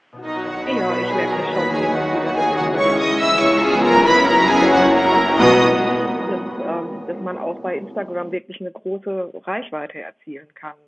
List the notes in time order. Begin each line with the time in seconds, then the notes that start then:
0.13 B2 B3 D#4
0.18 F#4
0.22 B1 B2 D#3 F#3 D#4 D#5
0.34 F#3 F#4
0.45 D#3 D#4 F#4 F#5
0.56 F#3 F#4
0.67 D#3 D#4 B4 B5
0.77 F#3 F#4
0.88 D#3 D#4
0.99 F#3 F#4
1.09 D#3 D#4 G#4 G#5
1.21 F#3 F#4
1.30 D#3 D#4 A#4 A#5
1.38 B3
1.43 F#3 D#4 F#4
1.47 D#2 F#4
1.51 D#2 D#3 D#4 B4 B5
1.63 F#3 F#4
1.72 D#3 D#4 G#4 G#5
1.84 F#3 F#4
1.93 D#3 D#4 F#4 F#5
2.05 F#3 F#4
2.15 D#3 D#4
2.23 F#3 F#4 F#5
2.35 D#3 D#4 G#4 G#5
2.45 F#3 F#4
2.55 C#3 D#3 D#4 F#4 F#5
2.63 F#3 G#3 F#4
2.67 E4
2.72 G#4
2.76 C#2 E3 G#3 E4 C#5 C#6
2.89 G#3 C#4
2.98 E3 E4 D#5 D#6
3.10 G#3 C#4
3.19 E3 E4 E5 E6
3.31 G#3 C#4
3.40 C#3 E3 E4 C#5 C#6
3.48 G#3 B3 C#4
3.53 F4
3.57 B3 F4 G#4
3.62 C#4 F4 G#4 G#5
3.74 B3 G#4
3.83 F#2 C#4 F4 A#4 A#5
3.91 B3 C#4 G#4
3.95 E4
4.00 F#1 C#4 E4 F#4
4.05 F#2 B3 E4 B4 B5
4.17 C#4 F#4
4.25 B3 E4 A#4 A#5
4.37 C#4 F#4
4.48 B3 E4 G#4 G#5
4.59 C#4 F#4
4.70 B3 E4 F#4 F#5
4.75 F#2
4.79 C#4 F#4
4.84 E4
4.88 F#4
4.93 A#3 E4 A#4 A#5
5.04 C#4 F#4
5.15 A#3 E4
5.27 C#4 F#4
5.35 B1 B2 B3 D#4 F#4 D#5
5.39 B2 B3 F#4 D#5 D#6, tam-tam